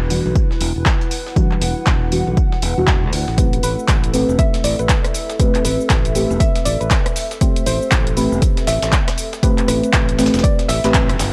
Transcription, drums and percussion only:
0.10 open hi-hat medium
0.10 tambourine medium
0.35 kick loud
0.35 tambourine medium
0.51 snare soft
0.61 open hi-hat loud
0.61 tambourine medium
0.86 kick loud
0.86 snare loud
0.86 clap loud
0.86 tambourine medium
1.01 closed hi-hat soft
1.11 open hi-hat medium
1.11 tambourine medium
1.26 snare soft
1.36 kick loud
1.36 tambourine medium
1.51 clap soft
1.62 snare soft
1.62 open hi-hat loud
1.62 tambourine medium
1.86 kick loud
1.86 snare loud
1.86 clap loud
1.86 tambourine medium
2.12 open hi-hat medium
2.12 tambourine medium
2.37 kick loud
2.37 tambourine medium
2.52 snare soft
2.62 open hi-hat loud
2.62 tambourine medium
2.87 kick loud
2.87 snare loud
2.87 clap loud
2.87 tambourine medium
3.13 open hi-hat medium
3.28 snare soft
3.38 kick loud
3.38 closed hi-hat medium
3.38 tambourine medium
3.38 shaker soft
3.53 closed hi-hat soft
3.53 shaker soft
3.63 open hi-hat loud
3.63 tambourine medium
3.63 shaker medium
3.79 shaker soft
3.88 kick loud
3.88 snare loud
3.88 clap loud
3.88 closed hi-hat medium
3.88 tambourine medium
3.88 shaker soft
4.04 closed hi-hat soft
4.04 shaker soft
4.14 open hi-hat medium
4.14 tambourine medium
4.14 shaker medium
4.29 shaker soft
4.39 kick loud
4.39 closed hi-hat medium
4.39 tambourine medium
4.39 shaker soft
4.54 snare soft
4.54 closed hi-hat soft
4.54 shaker soft
4.64 open hi-hat loud
4.64 tambourine medium
4.64 shaker medium
4.79 closed hi-hat soft
4.79 shaker soft
4.89 kick loud
4.89 snare loud
4.89 clap loud
4.89 closed hi-hat medium
4.89 tambourine medium
4.89 shaker soft
5.05 cross-stick medium
5.05 closed hi-hat soft
5.05 shaker soft
5.14 open hi-hat medium
5.14 tambourine medium
5.14 shaker medium
5.30 snare medium
5.30 closed hi-hat soft
5.30 shaker soft
5.40 kick loud
5.40 closed hi-hat medium
5.40 tambourine medium
5.40 shaker soft
5.55 clap soft
5.55 closed hi-hat medium
5.55 shaker soft
5.65 snare soft
5.65 open hi-hat loud
5.65 tambourine medium
5.65 shaker medium
5.81 shaker soft
5.90 kick loud
5.90 snare loud
5.90 clap loud
5.90 closed hi-hat medium
5.90 tambourine medium
5.90 shaker soft
6.05 closed hi-hat soft
6.05 shaker soft
6.15 open hi-hat medium
6.15 tambourine medium
6.15 shaker medium
6.31 shaker soft
6.40 kick loud
6.40 closed hi-hat medium
6.40 tambourine medium
6.40 shaker soft
6.56 snare soft
6.56 closed hi-hat medium
6.56 shaker soft
6.65 open hi-hat loud
6.65 tambourine medium
6.65 shaker medium
6.81 closed hi-hat soft
6.81 shaker soft
6.91 kick loud
6.91 snare loud
6.91 clap loud
6.91 closed hi-hat medium
6.91 tambourine medium
6.91 shaker soft
7.06 cross-stick medium
7.06 closed hi-hat soft
7.06 shaker soft
7.16 open hi-hat medium
7.16 shaker medium
7.31 snare soft
7.31 closed hi-hat soft
7.31 shaker soft
7.41 kick loud
7.41 closed hi-hat medium
7.41 tambourine medium
7.41 shaker soft
7.56 closed hi-hat medium
7.56 closed hi-hat soft
7.56 shaker soft
7.66 open hi-hat loud
7.66 tambourine medium
7.66 shaker medium
7.82 shaker soft
7.91 kick loud
7.91 snare loud
7.91 clap loud
7.91 closed hi-hat medium
7.91 tambourine medium
7.91 shaker soft
8.07 closed hi-hat medium
8.07 shaker soft
8.17 open hi-hat medium
8.17 tambourine medium
8.17 shaker medium
8.33 shaker soft
8.42 kick loud
8.42 closed hi-hat medium
8.42 tambourine medium
8.42 shaker soft
8.57 snare soft
8.57 closed hi-hat medium
8.57 shaker soft
8.67 snare loud
8.67 open hi-hat loud
8.67 tambourine medium
8.67 shaker medium
8.82 snare loud
8.82 closed hi-hat soft
8.82 tambourine medium
8.82 shaker soft
8.92 kick loud
8.92 snare loud
8.92 clap loud
8.92 closed hi-hat medium
8.92 tambourine medium
8.92 shaker soft
9.08 cross-stick medium
9.08 snare loud
9.08 closed hi-hat medium
9.08 tambourine medium
9.08 shaker soft
9.18 open hi-hat medium
9.18 tambourine medium
9.18 shaker medium
9.33 snare medium
9.33 closed hi-hat soft
9.33 shaker soft
9.43 kick loud
9.43 closed hi-hat medium
9.43 tambourine medium
9.43 shaker soft
9.58 clap soft
9.58 closed hi-hat medium
9.58 shaker soft
9.68 cross-stick medium
9.68 snare soft
9.68 open hi-hat loud
9.68 tambourine medium
9.68 shaker medium
9.83 closed hi-hat soft
9.83 shaker soft
9.93 kick loud
9.93 snare loud
9.93 clap loud
9.93 closed hi-hat medium
9.93 tambourine medium
9.93 shaker soft
10.09 closed hi-hat medium
10.09 shaker soft
10.19 snare medium
10.19 open hi-hat medium
10.19 tambourine medium
10.19 shaker medium
10.26 snare medium
10.26 tambourine medium
10.34 snare medium
10.34 closed hi-hat soft
10.34 tambourine medium
10.34 shaker soft
10.39 snare medium
10.39 tambourine medium
10.44 kick loud
10.44 closed hi-hat medium
10.44 tambourine medium
10.44 shaker soft
10.59 snare soft
10.59 closed hi-hat medium
10.59 shaker soft
10.69 snare loud
10.69 open hi-hat loud
10.69 tambourine medium
10.69 shaker medium
10.84 snare loud
10.84 closed hi-hat soft
10.84 tambourine medium
10.84 shaker soft
10.94 kick loud
10.94 snare loud
10.94 clap loud
10.94 closed hi-hat medium
10.94 tambourine medium
10.94 shaker soft
11.09 cross-stick medium
11.09 closed hi-hat medium
11.09 shaker soft
11.19 snare loud
11.19 open hi-hat medium
11.19 tambourine medium
11.19 shaker medium

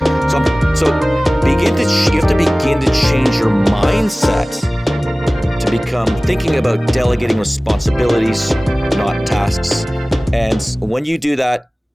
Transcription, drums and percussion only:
0.06 snare loud
0.06 closed hi-hat medium
0.22 closed hi-hat medium
0.45 kick loud
0.45 snare loud
0.45 closed hi-hat medium
0.61 kick loud
0.61 closed hi-hat medium
0.85 snare loud
0.85 closed hi-hat medium
1.01 closed hi-hat loud
1.25 kick loud
1.25 snare loud
1.25 closed hi-hat medium
1.42 kick medium
1.42 closed hi-hat loud
1.66 snare loud
1.66 closed hi-hat medium
1.82 closed hi-hat medium
2.06 kick medium
2.06 snare loud
2.06 closed hi-hat medium
2.22 kick loud
2.22 closed hi-hat loud
2.45 snare loud
2.45 closed hi-hat medium
2.62 closed hi-hat loud
2.86 kick medium
2.86 snare loud
2.86 closed hi-hat medium
3.02 kick loud
3.02 closed hi-hat loud
3.25 snare loud
3.25 closed hi-hat medium
3.42 closed hi-hat medium
3.66 kick loud
3.66 snare loud
3.66 closed hi-hat medium
3.83 kick loud
3.83 snare loud
3.83 crash medium
4.23 kick loud
4.23 snare loud
4.23 crash medium
4.63 kick medium
4.63 closed hi-hat medium
4.87 snare loud
4.87 closed hi-hat medium
5.03 closed hi-hat medium
5.27 kick medium
5.27 snare loud
5.27 closed hi-hat medium
5.43 kick loud
5.43 closed hi-hat medium
5.66 snare loud
5.66 closed hi-hat medium
5.83 closed hi-hat medium
6.06 kick medium
6.06 snare loud
6.06 closed hi-hat medium
6.23 kick medium
6.23 closed hi-hat medium
6.48 snare loud
6.48 closed hi-hat medium
6.64 closed hi-hat medium
6.87 kick medium
6.87 snare loud
6.87 closed hi-hat medium
7.04 kick loud
7.04 closed hi-hat medium
7.29 snare loud
7.29 closed hi-hat medium
7.45 closed hi-hat medium
7.69 kick medium
7.69 snare loud
7.69 closed hi-hat medium
7.86 kick medium
7.86 closed hi-hat medium
8.09 snare loud
8.09 closed hi-hat medium
8.26 closed hi-hat medium
8.50 kick medium
8.50 snare loud
8.50 closed hi-hat medium
8.66 kick loud
8.66 closed hi-hat medium
8.91 snare loud
8.91 closed hi-hat medium
9.07 closed hi-hat medium
9.31 kick medium
9.31 snare medium
9.31 closed hi-hat medium
9.47 kick medium
9.47 closed hi-hat medium
9.71 snare loud
9.71 closed hi-hat medium
9.87 closed hi-hat medium
10.11 kick medium
10.11 snare loud
10.11 closed hi-hat medium
10.27 kick medium
10.27 closed hi-hat medium
10.51 snare loud
10.51 closed hi-hat medium
10.67 closed hi-hat medium

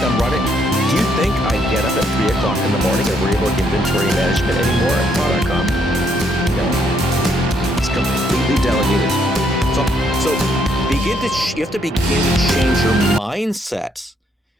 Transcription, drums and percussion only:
0.20 kick medium
0.20 closed hi-hat medium
0.46 closed hi-hat medium
0.72 closed hi-hat medium
0.96 snare loud
0.96 closed hi-hat medium
0.96 tambourine medium
1.24 kick medium
1.24 closed hi-hat medium
1.50 kick loud
1.50 closed hi-hat medium
1.76 closed hi-hat medium
1.89 closed hi-hat medium
2.01 snare loud
2.01 closed hi-hat medium
2.01 tambourine medium
2.29 kick medium
2.29 closed hi-hat medium
2.55 closed hi-hat medium
2.81 closed hi-hat medium
2.93 closed hi-hat medium
3.04 snare loud
3.04 closed hi-hat medium
3.04 tambourine medium
3.32 kick medium
3.32 closed hi-hat medium
3.46 closed hi-hat medium
3.58 kick loud
3.58 closed hi-hat medium
3.85 closed hi-hat medium
3.98 closed hi-hat medium
4.09 snare loud
4.09 closed hi-hat medium
4.09 tambourine medium
4.36 kick medium
4.36 closed hi-hat medium
4.50 snare soft
4.63 closed hi-hat medium
4.89 closed hi-hat medium
5.14 snare loud
5.14 closed hi-hat medium
5.14 tambourine medium
5.42 kick medium
5.42 closed hi-hat medium
5.68 kick loud
5.68 closed hi-hat medium
5.95 closed hi-hat medium
6.07 closed hi-hat medium
6.20 snare loud
6.20 closed hi-hat medium
6.20 tambourine medium
6.47 kick medium
6.47 closed hi-hat medium
6.72 closed hi-hat medium
6.99 closed hi-hat medium
7.12 closed hi-hat medium
7.25 snare loud
7.25 closed hi-hat medium
7.25 tambourine medium
7.51 kick medium
7.51 closed hi-hat medium
7.64 closed hi-hat medium
7.77 kick loud
7.77 closed hi-hat medium
8.04 closed hi-hat medium
8.17 closed hi-hat medium
8.29 snare loud
8.29 closed hi-hat medium
8.29 tambourine medium
8.56 kick medium
8.56 closed hi-hat medium
8.71 snare soft
8.83 closed hi-hat medium
9.10 closed hi-hat medium
9.35 snare loud
9.35 closed hi-hat medium
9.35 tambourine medium
9.62 kick medium
9.62 closed hi-hat medium
9.87 kick loud
9.87 closed hi-hat medium
10.14 closed hi-hat medium
10.27 closed hi-hat medium
10.39 snare loud
10.39 closed hi-hat medium
10.39 tambourine medium
10.66 kick medium
10.66 closed hi-hat medium
10.92 kick loud
10.92 crash loud
11.97 kick loud
11.97 crash loud
11.97 tambourine soft
12.23 open hi-hat medium
12.23 tambourine medium
12.36 kick medium
12.49 snare loud
12.49 open hi-hat medium
12.49 tambourine medium
12.62 kick medium
12.74 open hi-hat medium
12.74 tambourine medium
12.88 tambourine soft
13.00 open hi-hat medium
13.00 tambourine soft

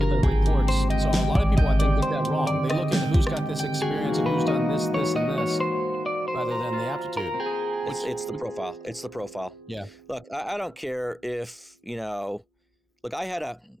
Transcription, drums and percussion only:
0.23 kick loud
0.23 closed hi-hat medium
0.46 closed hi-hat medium
0.68 closed hi-hat medium
0.90 closed hi-hat medium
1.13 snare loud
1.13 closed hi-hat medium
1.35 kick medium
1.35 closed hi-hat medium
1.58 kick loud
1.58 closed hi-hat medium
1.80 closed hi-hat medium
2.02 closed hi-hat medium
2.25 closed hi-hat medium
2.47 closed hi-hat medium
2.70 cross-stick medium
2.70 closed hi-hat medium
2.92 snare loud
2.92 closed hi-hat medium
3.14 kick medium
3.14 closed hi-hat medium
3.27 cross-stick medium
3.37 closed hi-hat medium
3.59 closed hi-hat medium

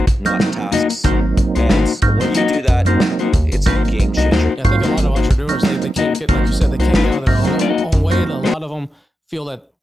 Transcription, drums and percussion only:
0.07 kick medium
0.07 closed hi-hat medium
0.25 closed hi-hat medium
0.25 high conga medium
0.39 snare loud
0.39 high conga medium
0.58 muted conga soft
0.72 closed hi-hat medium
0.72 high conga medium
0.72 low conga medium
0.90 closed hi-hat medium
1.04 kick loud
1.04 closed hi-hat loud
1.04 muted conga soft
1.04 low conga medium
1.37 kick medium
1.37 closed hi-hat medium
1.55 closed hi-hat soft
1.70 snare loud
1.70 high conga medium
1.87 closed hi-hat soft
1.87 muted conga soft
2.02 kick medium
2.02 closed hi-hat medium
2.20 snare soft
2.20 closed hi-hat medium
2.20 high conga medium
2.20 low conga medium
2.34 closed hi-hat loud
2.34 muted conga soft
2.53 closed hi-hat soft
2.53 muted conga soft
2.68 kick medium
2.68 closed hi-hat medium
2.85 closed hi-hat medium
2.85 high conga medium
3.00 snare loud
3.00 muted conga soft
3.00 high conga medium
3.19 closed hi-hat soft
3.33 kick medium
3.33 closed hi-hat medium
3.33 high conga medium
3.33 low conga medium
3.52 closed hi-hat medium
3.66 kick loud
3.66 closed hi-hat loud
3.66 low conga medium
3.85 closed hi-hat soft
3.85 muted conga soft
4.00 kick medium
4.00 closed hi-hat medium
4.18 closed hi-hat soft
4.31 snare loud
4.31 muted conga soft
4.31 high conga medium
4.65 kick medium
4.65 closed hi-hat medium
4.82 snare soft
4.82 closed hi-hat medium
4.82 high conga medium
4.82 low conga medium
4.97 closed hi-hat medium
5.16 closed hi-hat soft
5.31 kick loud
5.31 closed hi-hat medium
5.48 closed hi-hat medium
5.48 high conga medium
5.63 snare loud
5.63 muted conga soft
5.63 high conga medium
5.82 closed hi-hat soft
5.82 muted conga soft
5.96 closed hi-hat medium
5.96 high conga medium
5.96 low conga medium
6.15 closed hi-hat medium
6.29 kick loud
6.29 closed hi-hat loud
6.29 low conga medium
6.47 closed hi-hat soft
6.61 kick medium
6.61 closed hi-hat medium
6.80 closed hi-hat soft
6.94 snare loud
6.94 high conga medium
7.12 closed hi-hat soft
7.12 muted conga soft
7.26 kick medium
7.26 open hi-hat medium
7.45 snare soft
7.45 closed hi-hat medium
7.45 high conga medium
7.45 low conga medium
7.59 closed hi-hat medium
7.78 closed hi-hat soft
7.78 muted conga soft
7.92 kick medium
7.92 closed hi-hat medium
8.10 closed hi-hat medium
8.10 high conga medium
8.24 high conga medium
8.43 snare medium
8.43 muted conga soft

